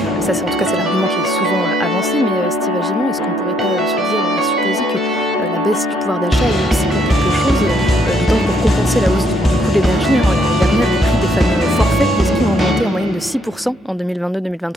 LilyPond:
<<
  \new Staff \with { instrumentName = "Overdriven electric guitar" } { \time 4/4 \key d \major \tempo 4 = 153 r4 fis''8 e''8 d''4 cis''8 b'8~ | b'8 a'4 r2 r8 | r4 fis''8 e''8 d''4 cis''8 b'8~ | b'8 a'4 r2 r8 |
r4 fis''8 e''8 d''4 cis''8 b'8~ | b'8 a'4 r2 r8 | r4 fis''8 e''16 d''16 d''4. b'8 | e''4. d''8 cis''4. r8 |
fis''8 r2. r8 | }
  \new Staff \with { instrumentName = "Clean electric guitar" } { \time 4/4 \key d \major <e a d' fis'>8 <a d' fis'>8 <e a d' fis'>8 <e a d' fis'>8 <e a d' fis'>8 <e a d' fis'>8 <e a d' fis'>8 <a d' fis'>8 | <a d' fis'>8 <d' fis'>8 <a d' fis'>8 <a d' fis'>8 <a d' fis'>8 <a d' fis'>8 <a d' fis'>8 <d' fis'>8 | <e a d' fis'>8 <a d' fis'>8 <e a d' fis'>8 <e a d' fis'>8 <e a d' fis'>8 <e a d' fis'>8 <e a d' fis'>8 <a d' fis'>8 | <a d' fis'>8 <d' fis'>8 <a d' fis'>8 <a d' fis'>8 <a d' fis'>8 <a d' fis'>8 <a d' fis'>8 <d' fis'>8 |
<e a d' fis'>8 <a d' fis'>8 <e a d' fis'>8 <e a d' fis'>8 <e a d' fis'>8 <e a d' fis'>8 <e a d' fis'>8 <a d' fis'>8 | <a d' fis'>8 <d' fis'>8 <a d' fis'>8 <a d' fis'>8 <a d' fis'>8 <a d' fis'>8 <a d' fis'>8 <d' fis'>8 | <e a d' fis'>8 <a d' fis'>8 <e a d' fis'>8 <e a d' fis'>8 <e a d' fis'>8 <e a d' fis'>8 <e a d' fis'>8 <a d' fis'>8 | <a d' fis'>8 <d' fis'>8 <a d' fis'>8 <a d' fis'>8 <e a cis'>8 <e a cis'>8 <e a cis'>8 <a cis'>8 |
<e a d' fis'>8 r2. r8 | }
  \new Staff \with { instrumentName = "Fingered electric bass" } { \clef bass \time 4/4 \key d \major r1 | r1 | r1 | r1 |
d,4 d,4 d,4 fis,8 b,,8 | a,,4 fis,8 b,,8 b,,4 b,,8 a,,8 | d,4 d,4 d,4 cis,8 b,,8 | a,,4 fis,8 e,8 a,,8 g,8 fis,8 e,8 |
d,8 r2. r8 | }
  \new DrumStaff \with { instrumentName = "Drums" } \drummode { \time 4/4 r4 r4 r4 r4 | r4 r4 r4 r4 | r4 r4 r4 r4 | r4 r4 r4 r4 |
<cymc bd>8 hh8 <hh bd sn>8 hh8 <hh bd>16 hh16 hh16 hh16 <hh bd sn>16 hh16 hh16 hh16 | <hh bd>8 hh8 <hh bd sn>8 hh16 hh16 <hh bd>8 hh16 hh16 <hh bd sn>8 hh8 | <hh bd>8 hh8 <hh bd sn>8 hh8 <hh bd>8 hh16 hh16 <hh bd sn>16 hh16 hh16 hh16 | <hh bd>8 hh8 <hh bd sn>16 hh16 hh16 hh16 <hh bd>8 hh16 hh16 <hh bd sn>8 hh8 |
<cymc sn>4 r4 r4 r4 | }
>>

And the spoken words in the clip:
Ça, c'est en tout cas c'est l'argument qui est souvent avancé. Mais Steve Agimon, est-ce qu'on pourrait pas se dire et supposer que la baisse du pouvoir d'achat est aussi pour quelque chose, d'autant que pour compenser la hausse du, coût de l'énergie, hein, l'année dernière, les prix des fameux forfaits de ski ont augmenté en moyenne de 6% en 2022-2023.